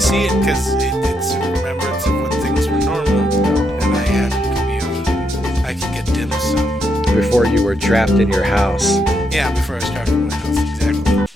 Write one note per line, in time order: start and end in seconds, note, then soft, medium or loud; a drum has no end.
0.03 0.38 C2 medium
0.03 0.19 G3 medium
0.03 0.19 C4 medium
0.03 0.19 E4 medium
0.03 0.19 G4 medium
0.03 0.28 C5 medium
0.03 kick medium
0.03 closed hi-hat soft
0.03 maracas medium
0.28 0.41 G3 medium
0.28 0.41 C4 medium
0.28 0.41 E4 medium
0.28 0.39 G4 medium
0.28 0.41 A4 medium
0.28 cross-stick medium
0.28 closed hi-hat medium
0.28 low agogo medium
0.28 maracas medium
0.40 0.88 C2 medium
0.40 0.57 C4 soft
0.40 0.57 E4 soft
0.40 0.56 G4 medium
0.40 0.53 G4 medium
0.40 closed hi-hat soft
0.53 kick medium
0.53 cross-stick medium
0.53 closed hi-hat soft
0.53 low agogo medium
0.53 maracas medium
0.66 0.82 C4 soft
0.66 0.82 E4 soft
0.66 0.90 G4 medium
0.66 0.81 G4 medium
0.79 closed hi-hat soft
0.79 maracas medium
0.92 1.03 C3 medium
0.92 1.16 A4 medium
0.92 closed hi-hat soft
1.03 2.01 F2 medium
1.03 1.19 C4 medium
1.03 1.19 F4 medium
1.03 1.19 A4 medium
1.03 muted nylon-string guitar stroke medium
1.03 kick medium
1.03 cross-stick medium
1.03 closed hi-hat soft
1.03 low agogo medium
1.03 maracas medium
1.17 1.41 G4 medium
1.28 1.42 F3 medium
1.28 1.42 C4 medium
1.28 1.41 F4 medium
1.28 1.41 A4 medium
1.28 closed hi-hat soft
1.28 maracas medium
1.41 1.58 C4 soft
1.41 1.57 F4 medium
1.41 1.57 A4 medium
1.41 1.54 A4 medium
1.41 cross-stick medium
1.41 closed hi-hat soft
1.41 low agogo medium
1.54 1.78 B4 medium
1.54 kick medium
1.54 closed hi-hat soft
1.54 maracas medium
1.79 1.95 F3 medium
1.79 1.96 C4 medium
1.79 1.96 F4 medium
1.79 1.96 A4 medium
1.79 1.91 C5 medium
1.79 cross-stick medium
1.79 closed hi-hat soft
1.79 low agogo medium
1.79 maracas medium
1.91 2.03 D5 medium
1.91 closed hi-hat soft
2.04 2.40 D2 medium
2.04 2.20 F3 medium
2.04 2.20 C4 medium
2.04 2.21 D4 medium
2.04 2.21 A4 medium
2.04 2.28 C5 medium
2.04 kick medium
2.04 closed hi-hat soft
2.04 maracas medium
2.29 2.42 F3 medium
2.29 2.43 C4 medium
2.29 2.43 D4 medium
2.29 2.42 A4 medium
2.29 cross-stick medium
2.29 closed hi-hat soft
2.29 low agogo medium
2.29 maracas medium
2.42 2.89 D2 medium
2.42 2.59 C4 soft
2.42 2.58 D4 soft
2.42 2.54 G4 medium
2.42 2.58 A4 medium
2.42 closed hi-hat soft
2.42 maracas soft
2.54 2.67 A4 medium
2.54 kick medium
2.54 cross-stick medium
2.54 closed hi-hat soft
2.54 low agogo medium
2.54 maracas medium
2.67 2.83 C4 soft
2.67 2.83 D4 medium
2.67 2.91 G4 medium
2.67 2.83 A4 medium
2.81 kick medium
2.81 closed hi-hat soft
2.81 maracas medium
2.92 3.04 D3 medium
2.92 3.16 A4 medium
2.92 closed hi-hat soft
3.06 4.02 D2 medium
3.06 3.21 G3 medium
3.06 3.21 B3 medium
3.06 3.21 D4 medium
3.06 3.22 A4 medium
3.06 kick medium
3.06 cross-stick medium
3.06 closed hi-hat soft
3.06 low agogo medium
3.06 maracas medium
3.18 3.42 G4 medium
3.31 3.43 G3 medium
3.31 3.43 B3 medium
3.31 3.43 D4 medium
3.31 3.41 A4 medium
3.31 closed hi-hat soft
3.31 maracas medium
3.43 3.59 B3 soft
3.43 3.59 D4 medium
3.43 3.58 A4 medium
3.43 3.55 A4 medium
3.43 cross-stick medium
3.43 closed hi-hat soft
3.43 low agogo medium
3.43 maracas soft
3.55 3.80 B4 medium
3.55 kick medium
3.55 maracas medium
3.69 kick soft
3.80 3.96 G3 medium
3.80 3.96 B3 medium
3.80 3.96 D4 medium
3.80 3.93 C5 medium
3.80 muted nylon-string guitar stroke medium
3.80 kick medium
3.80 low agogo medium
3.80 maracas medium
3.93 4.06 D5 medium
3.93 snare medium
3.93 maracas soft
4.06 4.41 C2 medium
4.06 4.21 G3 medium
4.06 4.22 C4 medium
4.06 4.22 E4 medium
4.06 4.22 G4 medium
4.06 kick medium
4.06 crash medium
4.06 maracas medium
4.30 4.78 G4 medium
4.30 cross-stick medium
4.30 closed hi-hat medium
4.30 low agogo medium
4.30 maracas medium
4.43 4.78 C2 medium
4.43 4.60 C4 soft
4.43 4.59 E4 soft
4.43 4.59 G4 medium
4.43 closed hi-hat medium
4.55 kick medium
4.55 cross-stick medium
4.55 closed hi-hat medium
4.55 low agogo medium
4.55 maracas medium
4.80 5.04 E2 loud
4.80 5.06 E4 medium
4.80 4.97 E4 medium
4.80 4.98 G4 medium
4.80 closed hi-hat medium
4.80 maracas medium
4.92 closed hi-hat medium
4.92 maracas soft
5.04 5.18 F2 loud
5.04 5.21 F3 medium
5.04 5.21 C4 medium
5.04 5.31 F4 medium
5.04 5.22 F4 medium
5.04 5.22 A4 medium
5.04 kick medium
5.04 cross-stick medium
5.04 closed hi-hat soft
5.04 low agogo medium
5.04 maracas medium
5.19 5.65 C2 medium
5.29 5.44 F3 medium
5.29 5.44 C4 medium
5.29 closed hi-hat soft
5.29 maracas medium
5.33 5.44 F4 medium
5.33 5.43 A4 medium
5.43 5.60 C4 soft
5.43 5.59 F4 medium
5.43 5.59 A4 medium
5.43 cross-stick medium
5.43 closed hi-hat medium
5.43 low agogo medium
5.43 maracas soft
5.55 kick medium
5.55 closed hi-hat medium
5.55 maracas medium
5.69 5.82 F2 medium
5.81 6.04 A1 medium
5.81 5.96 F3 medium
5.81 5.97 C4 medium
5.81 5.97 F4 medium
5.81 cross-stick medium
5.81 closed hi-hat medium
5.81 low agogo medium
5.81 maracas loud
5.96 closed hi-hat soft
6.06 6.42 D2 medium
6.06 6.21 F3 medium
6.06 6.22 C4 medium
6.06 6.22 D4 medium
6.06 6.22 A4 medium
6.06 kick medium
6.06 closed hi-hat soft
6.06 maracas medium
6.31 6.78 C5 loud
6.31 cross-stick medium
6.31 closed hi-hat soft
6.31 low agogo medium
6.31 maracas medium
6.43 6.78 D2 medium
6.43 6.60 C4 soft
6.43 6.60 D4 soft
6.43 6.59 A4 medium
6.43 closed hi-hat medium
6.56 kick medium
6.56 cross-stick medium
6.56 closed hi-hat soft
6.56 low agogo medium
6.56 maracas medium
6.81 7.04 D2 loud
6.81 6.96 F3 medium
6.81 6.96 C4 medium
6.81 6.97 D4 medium
6.81 7.06 A4 medium
6.81 6.97 A4 medium
6.81 closed hi-hat soft
6.81 maracas medium
6.94 closed hi-hat soft
6.94 maracas soft
7.06 7.18 D2 loud
7.06 7.21 G3 medium
7.06 7.22 D4 medium
7.06 7.22 A4 medium
7.06 7.31 B4 medium
7.06 muted nylon-string guitar stroke medium
7.06 kick medium
7.06 cross-stick medium
7.06 closed hi-hat soft
7.06 low agogo medium
7.06 maracas medium
7.19 7.65 D2 medium
7.31 7.45 G3 medium
7.31 7.45 B3 medium
7.31 7.46 D4 medium
7.31 7.44 A4 medium
7.31 closed hi-hat soft
7.31 maracas medium
7.43 7.60 B3 medium
7.43 7.60 D4 medium
7.43 7.59 A4 medium
7.43 cross-stick medium
7.43 closed hi-hat soft
7.43 low agogo medium
7.43 maracas soft
7.57 kick medium
7.57 closed hi-hat soft
7.57 maracas medium
7.67 7.80 D2 medium
7.81 8.05 D2 medium
7.81 7.96 G3 medium
7.81 7.97 B3 medium
7.81 7.97 D4 medium
7.81 7.97 A4 medium
7.81 closed hi-hat soft
7.81 low agogo medium
7.81 maracas medium
7.95 closed hi-hat medium
8.07 8.42 C2 medium
8.07 8.22 G3 medium
8.07 8.22 C4 medium
8.07 8.22 E4 medium
8.07 8.23 G4 medium
8.07 kick medium
8.07 closed hi-hat soft
8.07 maracas medium
8.31 8.78 B4 medium
8.31 cross-stick medium
8.31 closed hi-hat medium
8.31 low agogo medium
8.31 maracas medium
8.44 8.79 C2 medium
8.44 8.60 C4 soft
8.44 8.60 E4 soft
8.44 closed hi-hat medium
8.57 kick medium
8.57 cross-stick medium
8.57 closed hi-hat soft
8.57 low agogo medium
8.57 maracas medium
8.80 9.04 E2 loud
8.80 8.96 G3 medium
8.80 8.97 C4 medium
8.80 8.97 E4 medium
8.80 9.05 G4 medium
8.80 8.97 G4 medium
8.80 closed hi-hat soft
8.94 closed hi-hat soft
8.94 maracas soft
9.06 9.18 F2 medium
9.06 9.22 F3 medium
9.06 9.22 C4 medium
9.06 9.22 F4 medium
9.06 9.21 A4 medium
9.06 9.23 A4 medium
9.06 kick medium
9.06 cross-stick medium
9.06 closed hi-hat medium
9.06 low agogo medium
9.06 maracas medium
9.19 9.65 C2 medium
9.31 9.44 F3 medium
9.31 9.44 C4 medium
9.31 9.44 F4 medium
9.31 9.44 A4 medium
9.31 closed hi-hat medium
9.31 maracas medium
9.43 9.60 F4 medium
9.43 9.59 A4 medium
9.43 cross-stick medium
9.43 closed hi-hat medium
9.43 low agogo medium
9.43 maracas soft
9.47 9.60 C4 soft
9.55 kick medium
9.55 closed hi-hat soft
9.55 maracas medium
9.69 9.84 F2 medium
9.80 10.05 A1 medium
9.80 9.97 F3 medium
9.80 9.97 C4 medium
9.80 9.98 F4 medium
9.80 9.98 A4 medium
9.80 cross-stick medium
9.80 closed hi-hat medium
9.80 low agogo medium
9.80 maracas loud
9.95 closed hi-hat medium
10.06 10.42 D2 medium
10.06 10.21 F3 medium
10.06 10.22 C4 medium
10.06 10.22 D4 medium
10.06 10.22 A4 medium
10.06 kick medium
10.06 closed hi-hat medium
10.06 maracas medium
10.30 cross-stick medium
10.30 closed hi-hat soft
10.30 low agogo medium
10.30 maracas medium
10.43 10.78 D2 medium
10.43 10.60 C4 soft
10.43 10.59 D4 medium
10.43 10.59 A4 medium
10.43 closed hi-hat medium
10.43 maracas soft
10.56 kick medium
10.56 cross-stick medium
10.56 closed hi-hat soft
10.56 low agogo medium
10.56 maracas medium
10.80 11.04 D2 medium
10.80 10.96 F3 medium
10.80 10.96 C4 medium
10.80 10.96 D4 medium
10.80 10.96 A4 medium
10.80 kick medium
10.80 closed hi-hat soft
10.80 maracas medium
10.93 closed hi-hat soft
10.93 maracas soft
11.05 11.17 D2 loud
11.05 11.20 G3 medium
11.05 11.21 B3 medium
11.05 11.21 D4 medium
11.05 11.21 A4 medium
11.05 kick medium
11.05 cross-stick medium
11.05 closed hi-hat soft
11.05 low agogo medium
11.05 maracas medium
11.18 11.26 D2 medium
11.18 11.26 B4 medium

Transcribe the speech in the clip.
see it because it, it's a remembrance of when things were normal. Oh. And I had to commute and I could get dim sum. Before you were trapped in your house. Yeah, before I was trapped in my house, exactly.